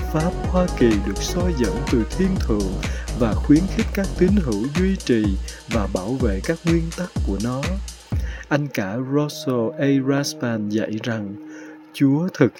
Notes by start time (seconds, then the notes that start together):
Already playing: D#3 D#4 F#4
0.08 D#4 D#5, closed hi-hat
0.20 B1 B4 B5, open hi-hat, ride
0.32 F#1, closed hi-hat
0.44 G#1 D#4 G#4 D#5, kick, cross-stick, closed hi-hat, ride
0.56 G#1 A#4 A#5, closed hi-hat
0.68 G#1 C#4 C#5, open hi-hat, ride
0.80 G#1 B4 B5, closed hi-hat
0.92 G#1, kick, clap, closed hi-hat, ride
1.04 cross-stick, closed hi-hat
1.16 G#1, open hi-hat, ride
1.28 G#1 F#4 F#5, closed hi-hat
1.40 G#1 A#4 D#5 D#6, kick, closed hi-hat, ride
1.52 closed hi-hat
1.64 G#1, cross-stick, open hi-hat, ride
1.76 G#1 F#4 F#5, closed hi-hat
1.88 G#1 F#4 F#5, kick, clap, closed hi-hat, ride
2.00 D#4 D#5, closed hi-hat
2.12 F#1 B4 B5, open hi-hat, ride
2.24 G#1, cross-stick, closed hi-hat
2.36 G#1, kick, closed hi-hat, ride
2.48 G#1, closed hi-hat
2.60 G#1, open hi-hat, ride
2.72 G#1, closed hi-hat
2.84 G#1, kick, cross-stick, clap, closed hi-hat, ride
2.96 closed hi-hat
3.08 G#1, clap, open hi-hat, ride
3.20 G#1, closed hi-hat
3.32 G#1, kick, closed hi-hat, ride
3.44 cross-stick, closed hi-hat
3.56 G#1, open hi-hat, ride
3.68 G#1, closed hi-hat
3.80 G#1, kick, clap, closed hi-hat, ride
3.92 closed hi-hat
4.04 F#1, cross-stick, open hi-hat, ride
4.16 G#1, closed hi-hat
4.28 kick, closed hi-hat, ride
4.40 closed hi-hat
4.52 open hi-hat, ride
4.64 cross-stick, closed hi-hat
4.76 kick, clap, closed hi-hat, ride
4.88 closed hi-hat
5.00 open hi-hat, ride
5.12 closed hi-hat
5.24 kick, cross-stick, closed hi-hat, ride
5.36 closed hi-hat
5.48 open hi-hat, ride
5.60 closed hi-hat
5.72 kick, clap, closed hi-hat, ride
5.84 cross-stick, closed hi-hat
5.96 open hi-hat, ride
6.08 closed hi-hat
6.20 kick, closed hi-hat, ride
6.32 closed hi-hat
6.44 cross-stick, open hi-hat, ride
6.56 closed hi-hat
6.68 kick, clap, closed hi-hat, ride
6.80 closed hi-hat
6.92 clap, open hi-hat, ride
7.04 cross-stick, closed hi-hat
7.16 kick, closed hi-hat, ride
7.28 closed hi-hat
7.40 open hi-hat, ride
7.52 closed hi-hat
7.64 kick, cross-stick, clap, closed hi-hat, ride
7.76 closed hi-hat
7.88 open hi-hat, ride
8.00 closed hi-hat
8.12 D#3 D#4, kick, floor tom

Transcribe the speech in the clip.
pháp Hoa Kỳ được soi dẫn từ thiên thượng và khuyến khích các tín hữu duy trì và bảo vệ các nguyên tắc của nó. Anh cả Russell A. Raspan dạy rằng Chúa thực